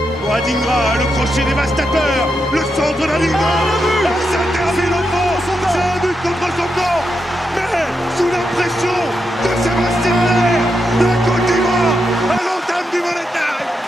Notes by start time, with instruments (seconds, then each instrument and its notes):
Already playing: double bass section D#2, cello section D#3, viola section A4, violin section C5 C6
0.21 double bass section C#2, cello section C#3, viola section A#4, violin section C#5 C#6
1.18 violin section C5 C6
1.66 viola section G#4, violin section C5 C6
2.63 violin section C#5 C#6
3.10 double bass section D#2, cello section D#3, viola section F#4, violin section C5 C6
4.10 violin section A#4 A#5
4.61 double bass section F#1, cello section F#2, violin section G#4 G#5
5.65 violin section F#4 F#5
6.20 double bass section F1, cello section F2, viola section F4, violin section F4 F5
7.80 cello section C3 A#4, viola section F4
8.33 cello section A#2
8.85 cello section A2
9.36 double bass section A#1, viola section A#3, cello section F4, violin section A#4 C#5
9.61 violin section C#5
9.86 violin section D#5 F5
10.12 violin section A#5
10.36 violin section F5
10.61 violin section C#5
10.87 viola section A#3, cello section F#4, violin section A#4 C#5
11.13 violin section C#5
11.37 violin section C5 F5
11.63 violin section A#5
11.87 violin section A#4 F5
12.12 violin section C#5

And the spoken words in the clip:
Pour Adingra, le crochet dévastateur, le centre d'Adingra, ah, ah, ça termine au fond, c'est un but contre son camp, mais sous la pression de Sébastien Allaire, la Côte d'Ivoire, à l'entame du monétaire,